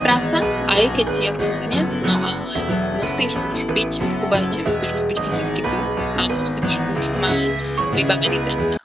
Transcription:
Already playing: G#1
0.08 E3 G#3 B3 D#4 G#4, shaker
0.28 shaker
0.41 B1 G#3 B3 D#4 G#4 B4, shaker
0.59 B3 D#4 G#4, shaker
0.73 B1 G#3 B3 D#4 G#4, shaker
0.91 B3 D#4 G#4, shaker
1.07 G#1 B4, shaker
1.24 shaker
1.39 G#1 E3 G#3 B3 D#4 G#4, shaker
1.57 shaker
1.71 F#1 F#3 B3 E4 A4, shaker
1.90 B3 E4 A4, shaker
2.04 F#3 B3 E4 A4 F#5, shaker
2.21 B3 E4 A4, shaker
2.36 shaker
2.54 E1 B3 E4 A4 E5, shaker
2.68 F#3 B3 E4 A4, shaker
2.88 shaker
3.02 F#1 F#3 B3 E4 A4 B4, shaker
3.19 B3 E4 A4, shaker
3.33 A1 F#3 B3 E4 A4, shaker
3.52 B3 E4 A4, shaker
3.68 A1 B4, shaker
3.86 shaker
4.00 F#1 F#3 B3 E4 A4, shaker
4.18 shaker
4.33 F#1 F#3 B3 E4 A4, shaker
4.51 B3 E4 A4, shaker
4.65 E1 E3 G#3 B3 G#4 E5, shaker
4.83 shaker
4.99 shaker
5.16 G#1 B3 D#4 G#4 D#5, shaker
5.30 E3 G#3 B3 D#4 G#4, shaker
5.49 shaker
5.63 B1 G#3 B3 D#4 G#4 B4, shaker
5.82 B3 D#4 G#4, shaker
5.96 B1 G#3 B3 D#4 G#4, shaker
6.14 B3 D#4 G#4, shaker
6.29 G#1 B4, shaker
6.47 shaker
6.62 G#1 E3 G#3 B3 D#4 G#4, shaker
6.80 shaker
6.95 C#2 G#3 B3 E4 G#4, shaker
7.13 B3 E4 G#4, shaker
7.27 C#3 G#3 B3 E4 G#4 E5, shaker
7.45 B3 E4 G#4, shaker
7.60 shaker
7.77 G#1 B3 E4 G#4 C#5, shaker
7.92 C#3 G#3 B3 E4 G#4, shaker
8.12 shaker
8.25 C#2 G#3 B3 E4 G#4 B4
8.45 shaker
8.57 E2 G#3 B3 E4 G#4, shaker

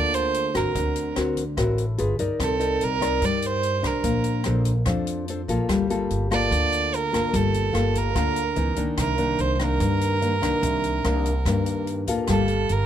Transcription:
Already playing: D2 D3 A#3 F4 A4 D5
0.14 C5, closed hi-hat
0.34 closed hi-hat
0.54 G1 C4 F#4 A#4, kick, cross-stick, closed hi-hat
0.75 D2 D3, kick, closed hi-hat
0.96 closed hi-hat
1.16 D2 C4 F#4 A#4, cross-stick, closed hi-hat
1.37 kick, closed hi-hat
1.57 A1 A2 C4 F#4 A#4, kick, cross-stick, closed hi-hat
1.78 closed hi-hat
1.98 G1 F4 G#4 B4, closed hi-hat
2.19 G1 D#4 A#4 D5, kick, closed hi-hat
2.39 C2 C4 A4, kick, cross-stick, closed hi-hat
2.60 D#4 A#4 D5, closed hi-hat
2.81 C2 A#4, closed hi-hat
3.01 D#4 A#4 D5, kick, cross-stick, closed hi-hat
3.22 G2 G3 D5, kick, closed hi-hat
3.37 D5
3.42 C5, closed hi-hat
3.63 closed hi-hat
3.82 C2 D4 C5, kick, cross-stick, closed hi-hat
3.87 A#4
4.03 A#1 A#3, kick, closed hi-hat
4.24 closed hi-hat
4.44 A#1 D4 A4 C5, cross-stick, closed hi-hat
4.65 kick, closed hi-hat
4.86 F2 F3 D4 A4 C5, kick, cross-stick, closed hi-hat
5.07 closed hi-hat
5.28 D4 A4 C5, closed hi-hat
5.48 A#1 A#3 F4 A4, kick, closed hi-hat
5.69 G1 G3, kick, cross-stick, closed hi-hat
5.90 A#3 F4 A4, closed hi-hat
6.10 G1, closed hi-hat
6.31 A#3 F4 A4 D5, kick, cross-stick, closed hi-hat
6.51 D2 D3, kick, closed hi-hat
6.72 closed hi-hat
6.93 A#4, closed hi-hat
7.12 G1 A#3 F4 A4, kick, cross-stick, closed hi-hat
7.33 G1 G3 A4, kick, closed hi-hat
7.54 closed hi-hat
7.73 G1 A#3 F4 A4, cross-stick, closed hi-hat
7.95 A#4, kick, closed hi-hat
8.15 D2 D3 A#3 F4 A4, kick, cross-stick, closed hi-hat
8.36 closed hi-hat
8.56 C#2 E3 B3 D#4, closed hi-hat
8.76 C#2 D#3 A#3 D4, kick, closed hi-hat
8.97 C2 C3 A#4, kick, cross-stick, closed hi-hat
9.18 D#3 A#3 D4, closed hi-hat
9.38 C2 C5, closed hi-hat
9.55 C5
9.59 D#3 A#3 D4 A#4, kick, cross-stick, closed hi-hat
9.80 G2, kick, closed hi-hat
10.01 closed hi-hat
10.21 D#3 A#3 D4, closed hi-hat
10.41 C2 D#3 A#3 D4, kick, cross-stick, closed hi-hat
10.62 C2 C3, kick, closed hi-hat
10.84 closed hi-hat
11.04 C2 D#3 A#3 D4, cross-stick, closed hi-hat
11.25 kick, closed hi-hat
11.45 G2 D#3 A#3 D4, kick, cross-stick, closed hi-hat
11.66 closed hi-hat
11.87 closed hi-hat
12.07 A1 A#3 F4 A4, kick, closed hi-hat
12.24 G1 G3 G4, kick, cross-stick, closed hi-hat
12.29 A4 F5 A5
12.48 closed hi-hat
12.69 G1 A#4, closed hi-hat

